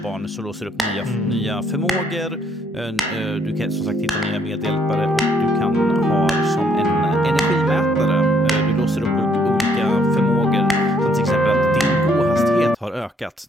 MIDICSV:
0, 0, Header, 1, 5, 480
1, 0, Start_track
1, 0, Tempo, 550459
1, 211, Time_signature, 4, 2, 24, 8
1, 11115, End_track
2, 0, Start_track
2, 0, Title_t, "Flugelhorn"
2, 0, Program_c, 0, 56
2, 4047, Note_on_c, 0, 67, 82
2, 4974, Note_off_c, 0, 67, 0
2, 5022, Note_on_c, 0, 70, 73
2, 5257, Note_on_c, 0, 67, 82
2, 5270, Note_off_c, 0, 70, 0
2, 5744, Note_on_c, 0, 68, 83
2, 5757, Note_off_c, 0, 67, 0
2, 6215, Note_on_c, 0, 70, 88
2, 6229, Note_off_c, 0, 68, 0
2, 6695, Note_on_c, 0, 72, 93
2, 6708, Note_off_c, 0, 70, 0
2, 6933, Note_off_c, 0, 72, 0
2, 6938, Note_on_c, 0, 72, 85
2, 7620, Note_off_c, 0, 72, 0
2, 7900, Note_on_c, 0, 67, 78
2, 8624, Note_on_c, 0, 70, 85
2, 8637, Note_off_c, 0, 67, 0
2, 9106, Note_on_c, 0, 67, 83
2, 9119, Note_off_c, 0, 70, 0
2, 9577, Note_on_c, 0, 70, 79
2, 9590, Note_off_c, 0, 67, 0
2, 9814, Note_off_c, 0, 70, 0
2, 9827, Note_on_c, 0, 72, 99
2, 10538, Note_on_c, 0, 74, 93
2, 10551, Note_off_c, 0, 72, 0
2, 11115, Note_off_c, 0, 74, 0
2, 11115, End_track
3, 0, Start_track
3, 0, Title_t, "Harp"
3, 0, Program_c, 1, 46
3, 4050, Note_on_c, 1, 51, 71
3, 4295, Note_on_c, 1, 63, 52
3, 4534, Note_on_c, 1, 58, 53
3, 4776, Note_on_c, 1, 67, 60
3, 5009, Note_on_c, 1, 53, 59
3, 5249, Note_off_c, 1, 63, 0
3, 5253, Note_on_c, 1, 63, 55
3, 5725, Note_off_c, 1, 63, 0
3, 5729, Note_on_c, 1, 63, 52
3, 5969, Note_on_c, 1, 41, 70
3, 6214, Note_on_c, 1, 60, 51
3, 6451, Note_on_c, 1, 56, 54
3, 6503, Note_off_c, 1, 67, 0
3, 6688, Note_on_c, 1, 68, 62
3, 6932, Note_off_c, 1, 51, 0
3, 6935, Note_on_c, 1, 51, 64
3, 6975, Note_off_c, 1, 56, 0
3, 7173, Note_off_c, 1, 60, 0
3, 7176, Note_on_c, 1, 60, 53
3, 7338, Note_off_c, 1, 58, 0
3, 7412, Note_off_c, 1, 68, 0
3, 7416, Note_on_c, 1, 68, 57
3, 7653, Note_off_c, 1, 60, 0
3, 7656, Note_on_c, 1, 60, 53
3, 7890, Note_on_c, 1, 43, 68
3, 7934, Note_off_c, 1, 41, 0
3, 7934, Note_off_c, 1, 51, 0
3, 8137, Note_on_c, 1, 62, 49
3, 8382, Note_on_c, 1, 58, 59
3, 8624, Note_on_c, 1, 67, 60
3, 8676, Note_off_c, 1, 68, 0
3, 8864, Note_on_c, 1, 55, 62
3, 9094, Note_off_c, 1, 60, 0
3, 9098, Note_on_c, 1, 60, 54
3, 9218, Note_off_c, 1, 62, 0
3, 9221, Note_on_c, 1, 62, 47
3, 9333, Note_off_c, 1, 67, 0
3, 9336, Note_on_c, 1, 67, 60
3, 9579, Note_off_c, 1, 62, 0
3, 9582, Note_on_c, 1, 62, 54
3, 9737, Note_off_c, 1, 63, 0
3, 9824, Note_on_c, 1, 41, 69
3, 9854, Note_off_c, 1, 43, 0
3, 9855, Note_off_c, 1, 55, 0
3, 10058, Note_off_c, 1, 60, 0
3, 10062, Note_on_c, 1, 60, 53
3, 10299, Note_on_c, 1, 56, 58
3, 10352, Note_off_c, 1, 67, 0
3, 10537, Note_on_c, 1, 65, 61
3, 10677, Note_off_c, 1, 53, 0
3, 10773, Note_on_c, 1, 46, 71
3, 10814, Note_off_c, 1, 41, 0
3, 10814, Note_off_c, 1, 56, 0
3, 11015, Note_off_c, 1, 62, 0
3, 11018, Note_on_c, 1, 62, 53
3, 11115, Note_off_c, 1, 46, 0
3, 11115, Note_off_c, 1, 58, 0
3, 11115, Note_off_c, 1, 60, 0
3, 11115, Note_off_c, 1, 62, 0
3, 11115, Note_off_c, 1, 65, 0
3, 11115, End_track
4, 0, Start_track
4, 0, Title_t, "Ambient pad"
4, 0, Program_c, 2, 92
4, 0, Note_on_c, 2, 51, 71
4, 0, Note_on_c, 2, 56, 68
4, 0, Note_on_c, 2, 60, 72
4, 0, Note_on_c, 2, 65, 87
4, 181, Note_off_c, 2, 51, 0
4, 192, Note_off_c, 2, 60, 0
4, 194, Note_off_c, 2, 65, 0
4, 195, Note_off_c, 2, 56, 0
4, 200, Note_on_c, 2, 67, 84
4, 202, Note_on_c, 2, 58, 68
4, 207, Note_on_c, 2, 50, 69
4, 208, Note_on_c, 2, 55, 70
4, 2106, Note_off_c, 2, 67, 0
4, 2107, Note_off_c, 2, 58, 0
4, 2110, Note_off_c, 2, 50, 0
4, 2110, Note_off_c, 2, 55, 0
4, 2133, Note_on_c, 2, 65, 86
4, 2134, Note_on_c, 2, 51, 69
4, 2138, Note_on_c, 2, 60, 73
4, 2142, Note_on_c, 2, 56, 67
4, 4033, Note_off_c, 2, 51, 0
4, 4035, Note_off_c, 2, 60, 0
4, 4037, Note_off_c, 2, 56, 0
4, 4043, Note_on_c, 2, 51, 78
4, 4046, Note_on_c, 2, 55, 71
4, 4050, Note_on_c, 2, 58, 65
4, 5949, Note_off_c, 2, 55, 0
4, 5951, Note_off_c, 2, 58, 0
4, 5968, Note_on_c, 2, 60, 67
4, 5975, Note_on_c, 2, 56, 66
4, 7852, Note_off_c, 2, 51, 0
4, 7857, Note_off_c, 2, 65, 0
4, 7870, Note_off_c, 2, 60, 0
4, 7874, Note_off_c, 2, 56, 0
4, 7895, Note_on_c, 2, 58, 67
4, 7899, Note_on_c, 2, 50, 75
4, 7901, Note_on_c, 2, 67, 85
4, 7903, Note_on_c, 2, 55, 72
4, 9794, Note_off_c, 2, 58, 0
4, 9796, Note_off_c, 2, 50, 0
4, 9797, Note_off_c, 2, 67, 0
4, 9798, Note_off_c, 2, 55, 0
4, 9803, Note_on_c, 2, 65, 83
4, 9805, Note_on_c, 2, 60, 67
4, 9808, Note_on_c, 2, 51, 72
4, 9810, Note_on_c, 2, 56, 65
4, 10758, Note_off_c, 2, 60, 0
4, 10760, Note_off_c, 2, 51, 0
4, 10761, Note_off_c, 2, 56, 0
4, 10773, Note_on_c, 2, 53, 65
4, 10774, Note_on_c, 2, 58, 70
4, 10775, Note_on_c, 2, 50, 70
4, 11115, Note_off_c, 2, 50, 0
4, 11115, Note_off_c, 2, 53, 0
4, 11115, Note_off_c, 2, 58, 0
4, 11115, Note_off_c, 2, 65, 0
4, 11115, End_track
5, 0, Start_track
5, 0, Title_t, "Drums"
5, 697, Note_on_c, 9, 26, 78
5, 784, Note_off_c, 9, 26, 0
5, 1651, Note_on_c, 9, 26, 78
5, 1738, Note_off_c, 9, 26, 0
5, 2607, Note_on_c, 9, 26, 83
5, 2694, Note_off_c, 9, 26, 0
5, 3567, Note_on_c, 9, 26, 79
5, 3654, Note_off_c, 9, 26, 0
5, 3686, Note_on_c, 9, 26, 23
5, 3773, Note_off_c, 9, 26, 0
5, 4524, Note_on_c, 9, 26, 73
5, 4611, Note_off_c, 9, 26, 0
5, 5486, Note_on_c, 9, 26, 78
5, 5573, Note_off_c, 9, 26, 0
5, 6443, Note_on_c, 9, 26, 73
5, 6530, Note_off_c, 9, 26, 0
5, 7407, Note_on_c, 9, 26, 77
5, 7494, Note_off_c, 9, 26, 0
5, 8372, Note_on_c, 9, 26, 82
5, 8460, Note_off_c, 9, 26, 0
5, 9332, Note_on_c, 9, 26, 80
5, 9420, Note_off_c, 9, 26, 0
5, 10295, Note_on_c, 9, 26, 83
5, 10382, Note_off_c, 9, 26, 0
5, 11115, End_track
0, 0, End_of_file